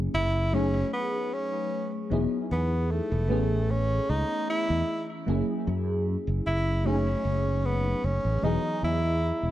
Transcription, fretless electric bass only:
0.14 F#1
2.11 E1
2.51 E2
3.12 E1
3.30 A1
4.09 C#2
4.70 E2
5.28 F#1
5.67 F#2
6.27 F#1
6.46 F#1
7.25 F#1
8.04 F#1
8.24 A1
8.43 E1
8.83 E2
9.43 E1

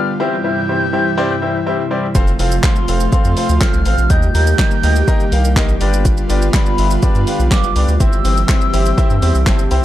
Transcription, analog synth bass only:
2.15 F1
2.39 F1
2.88 F1
3.13 F2
3.25 F2
3.49 D2
3.74 C2
3.86 A1
3.98 A#1
4.10 D#2
4.35 D#2
4.83 D2
5.32 C2
5.56 A#1
5.81 G1
6.30 G1
6.78 G1
7.03 G2
7.15 G2
7.39 B1
7.64 G1
7.76 C2
7.88 D2
8.00 G1
8.25 G1
8.74 G1
9.10 G2
9.23 E2
9.35 C2
9.46 G1
9.71 C2

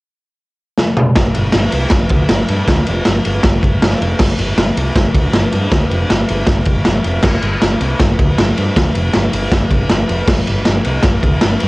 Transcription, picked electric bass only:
1.16 G1
1.36 G1
1.54 G1
1.73 C2
1.91 G1
2.11 D2
2.30 G1
2.49 G2
2.68 D2
2.88 F1
3.07 G1
3.26 G1
3.44 G1
3.63 G1
3.81 G1
4.01 F1
4.20 G1
4.39 G1
4.57 G1
4.77 C2
4.95 G1
5.14 D2
5.33 G1
5.53 G2
5.72 D2
5.91 F1
6.11 G1
6.30 G1
6.47 G1
6.66 G1
6.87 G1
7.06 F1
7.23 G1
7.43 G1
7.62 G1
7.81 C2
8.00 G1
8.19 D2
8.39 G1
8.58 G2
8.77 D2
8.96 F1
9.15 G1
9.33 G1
9.51 G1
9.71 G1
9.91 G1
10.09 F1
10.27 G1
10.48 G1
10.68 G1
10.86 C2
11.03 G1
11.23 D2
11.44 G1
11.63 G2

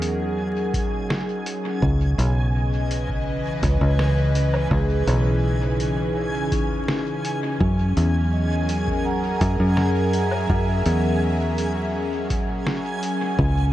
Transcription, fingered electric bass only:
Already playing: E2
0.92 A#2
1.82 C#2
2.18 B1
3.63 C#2
3.81 C#2
4.71 C#2
5.07 B1
6.70 E2
7.60 F#2
7.97 E2
9.41 F#2
9.60 F#2
10.49 F#2
10.86 E2
12.49 A#2
13.39 C#2

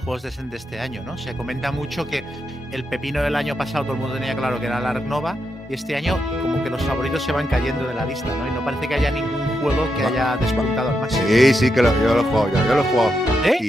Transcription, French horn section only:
0.27 G#3 E4
3.14 A3 C#4
6.05 E4
6.80 C#4
7.52 B3
8.25 B3
8.97 E4
9.68 C#4
10.40 A3
11.11 A3
11.82 C#4
12.56 F#4
13.26 D#4

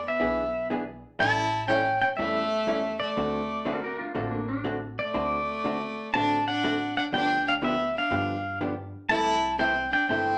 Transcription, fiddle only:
0.05 B3
1.19 E4
1.67 C#4
2.02 C#4
2.16 A3
3.01 A3
5.00 A3
6.12 D4
6.48 D4
6.98 D4
7.14 D4
7.47 D4
7.61 B3
7.96 D4
9.10 E4
9.58 C4
9.90 D4
10.08 C4

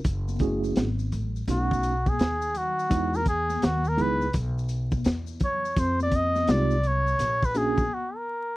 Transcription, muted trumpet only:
1.50 F#4
2.09 G#4
2.57 F#4
3.16 A#4
3.28 G#4
3.65 F#4
3.88 A#4
4.01 B4
5.44 C#5
5.79 C5
6.02 D5
6.15 D#5
6.51 D5
6.87 C#5
7.45 B4
7.57 G#4
7.94 F#4
8.16 A#4

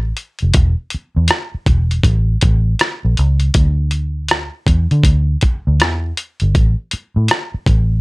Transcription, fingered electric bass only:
Already playing: A1
0.42 F1
0.56 E1
0.94 muted fingered electric bass stroke
1.16 E2
1.54 muted fingered electric bass stroke
1.68 E1
2.05 A1
2.44 A1
3.05 A#1
3.19 C#2
3.56 D2
4.68 E2
4.91 D3
5.05 D2
5.67 D2
5.82 E2
6.42 G1
6.56 A1
6.93 muted fingered electric bass stroke
7.16 A2
7.54 muted fingered electric bass stroke
7.68 A1

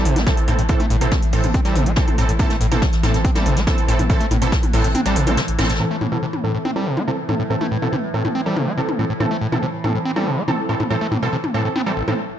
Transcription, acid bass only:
0.05 C3
0.16 A3
0.27 C3
0.48 A2
0.59 A2
0.69 A2
0.80 A3
0.90 A2
1.01 B2
1.12 C3
1.33 A2
1.44 A2
1.54 C4
1.65 G3
1.76 C3
1.86 A3
1.97 C3
2.18 A2
2.29 A2
2.39 A2
2.50 A3
2.61 A2
2.72 B2
2.82 C3
3.03 A2
3.14 A2
3.25 C4
3.35 G3
3.46 C3
3.57 A3
3.67 C3
3.88 A2
3.99 A2
4.10 A2
4.20 A3
4.31 A2
4.42 B2
4.52 C3
4.74 A2
4.84 A2
4.95 C4
5.06 G3
5.16 C3
5.27 A3
5.37 C3
5.59 A2
5.69 A2
5.80 A2
5.91 A3
6.01 A2
6.12 B2
6.23 C3
6.44 A2
6.55 A2
6.65 C4
6.76 G3
6.86 C3
6.97 A3
7.08 C3
7.29 A2
7.40 A2
7.50 A2
7.61 A3
7.71 A2
7.82 B2
7.93 C3
8.14 A2
8.25 A2
8.35 C4
8.46 G3
8.56 C3
8.67 A3
8.77 C3
8.99 A2
9.10 A2
9.20 A2
9.31 A3
9.41 A2
9.52 B2
9.63 C3
9.84 A2
9.95 A2
10.05 C4
10.16 G3
10.27 C3
10.37 A3
10.48 C3
10.69 A2
10.80 A2
10.90 A2
11.01 A3
11.12 A2
11.22 B2
11.33 C3
11.54 A2
11.65 A2
11.76 C4
11.86 G3
11.97 A1
12.08 A2

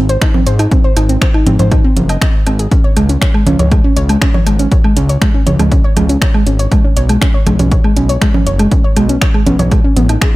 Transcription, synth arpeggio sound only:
0.09 C5
0.22 D#4
0.34 C4
0.47 C5
0.59 D#4
0.72 C4
0.84 C5
0.97 D#4
1.09 C4
1.22 C5
1.34 D#4
1.47 C4
1.59 C5
1.72 D#4
1.84 C4
2.09 D#5
2.22 D#5
2.47 C4
2.59 G#4
2.71 C#4
2.84 C#5
2.96 G#3
3.09 C#4
3.22 C#5
3.34 G#3
3.47 C#4
3.59 C#5
3.72 G#3
3.84 C#4
3.97 C#5
4.09 G#3
4.22 C#4
4.34 C#5
4.47 G#3
4.59 C#4
4.72 C#5
4.84 G#3
4.97 C#4
5.09 C#5
5.22 G#3
5.34 C#4
5.47 C#5
5.59 G#3
5.72 C#4
5.84 C#5
5.97 G#3
6.09 C#4
6.22 C#5
6.34 G#3
6.47 C#4
6.59 C#5
6.72 G#3
6.84 C#4
6.97 C#5
7.09 G#3
7.22 C#4
7.34 C#5
7.47 G#3
7.59 C#4
7.72 C#5
7.84 G#3
7.97 C#4
8.09 C#5
8.22 G#3
8.34 C#4
8.47 C#5
8.59 G#3
8.72 C#4
8.84 C#5
8.97 G#3
9.09 C#4
9.22 C#5
9.34 G#3
9.46 C#4
9.59 C#5
9.72 G#3
9.84 C#4
9.97 B3
10.09 D#4
10.22 G#4

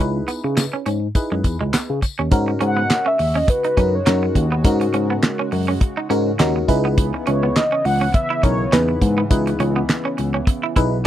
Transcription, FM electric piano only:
0.00 D#4 E4 G#4 B4
1.15 D#4 E4 G#4 B4
2.31 C#4 D#4 F#4 A#4
3.77 C#4 D#4 F#4 A#4
4.06 C#4 D#4 F#4 A#4
4.64 C#4 D#4 F#4 A#4
6.10 C#4 D#4 F#4 A#4
6.39 C#4 D#4 F#4 A#4
6.68 D#4 E4 G#4 B4
8.43 D#4 E4 G#4 A#4
8.72 D#4 E4 G#4 B4
9.30 D#4 E4 G#4 B4
10.76 D#4 E4 G#4 B4

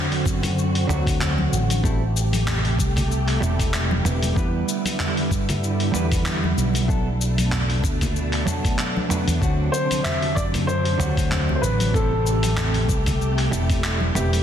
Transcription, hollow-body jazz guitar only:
Already playing: D3 F#3 A3 C4 F#4
0.87 D3 F#3 A3 C4 F#4
1.83 G3 A3 C4 E4 A4
3.40 G3 A3 C4 E4 A4
4.04 G3 A3 C4 E4 B4
4.34 G3 B3 D4 E4 B4
5.92 G3 B3 D4 E4 B4
6.88 F#3 A3 B3 D4 A4
8.45 F#3 A3 B3 D4 A4
9.09 F#3 A3 B3 D4 B4
9.39 D3 F#3 A3 C4 F#4
10.98 D3 F#3 A3 C4 F#4
11.94 G3 A3 C4 E4 A4
13.51 G3 A3 C4 E4 A4
14.15 G3 A3 C4 E4 B4

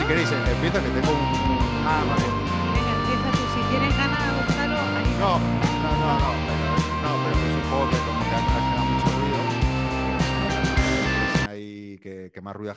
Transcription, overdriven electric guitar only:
Already playing: C3 G3 C4 D#4 G4
0.17 C3 G3 C4 D#4 G4
1.02 C3 G3 C4 D#4 G4
1.60 G2 D3 G3 A#3 D4 A#4
2.45 G2 D3 G3 A#3 D4 A#4
3.31 G2 D3 G3 A#3 D4 A#4
3.88 A#2 D3 F3 A#3 D4 A#4
4.75 A#2 D3 F3 A#3 D4 A#4
5.61 A#2 D3 F3 A#3 D4 A#4
6.18 D#3 G3 A#3 D#4 G4
7.04 D#3 G3 A#3 D#4 G4
7.90 D#3 G3 A#3 D#4 G4
8.47 C3 G3 C4 D#4 G4
9.33 C3 G3 C4 D#4 G4
10.19 C3 G3 C4 D#4 G4
10.76 C3 D#3 G3 C4 G4
11.05 C3 D#3 G3 C4 G4
11.33 C3 D#3 G3 C4 G4

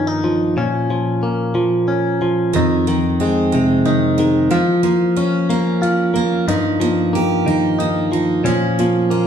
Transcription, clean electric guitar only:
Already playing: G2 D#3 F3 A#3
0.07 D#4
0.24 F3
0.57 A#2 C#4
0.90 F3
1.23 A#3
1.55 F3
1.88 C#4
2.22 F3
2.55 F2 D#4
2.88 D#3
3.21 G#3
3.54 C3
3.86 D#4
4.19 D#3
4.51 F3 F4
4.84 A#3
5.17 C#4
5.50 A#3
5.82 F4
6.14 A#3
6.48 G2 D#4
6.80 F3
7.13 A#3
7.46 D#3
7.79 D#4
8.12 F3
8.44 A#2 C#4
8.80 F3
9.10 A#3

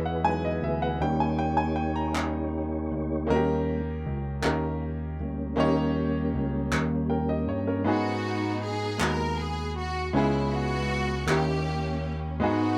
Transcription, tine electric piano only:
Already playing: E2
0.62 D2
1.00 D#2
2.91 D2
3.30 D#2
4.06 C#2
4.44 D#2
5.19 D2
5.58 D#2
6.34 C#2
6.72 D#2
7.47 G2
7.85 G#2
9.00 D#2
10.14 C#2
11.27 D#2
12.40 G#2

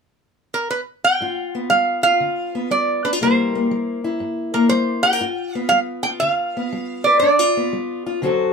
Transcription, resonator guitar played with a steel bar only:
0.54 A#4
0.71 B4
1.04 G5
1.70 F5
2.03 F5
2.71 D5
3.05 B4
3.23 C5
4.54 A#4
4.69 C5
5.03 G5
5.55 F5
5.69 F5
6.03 G5
6.20 F5
7.04 D5
7.19 D5

